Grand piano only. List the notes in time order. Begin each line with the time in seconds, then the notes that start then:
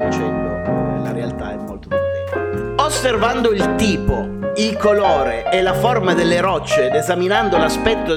Already playing: F#4 A4 D#5
0.04 D#3 F#3 A3 C4
0.67 D#3 F#3 A3 C4
1.91 C#5
2.32 F4 G#4 C5
2.95 C5
3.17 A#4
3.59 C#3 F3 G#3 C4 F4 G#4 C5
4.42 C#5
4.75 D5
4.83 D#5
5.04 A#4 C#5 G5
5.46 F5
5.68 G4 A#4 C#5
6.08 F3 G3 A#3 C#4
6.71 D#5
6.92 F5
7.35 G5
7.55 G3 A#3 C4 D#4 C5 D#5 G#5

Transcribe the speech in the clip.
dicendo, eh, la realtà è molto deludente. Osservando il tipo, il colore e la forma delle rocce ed esaminando l'aspetto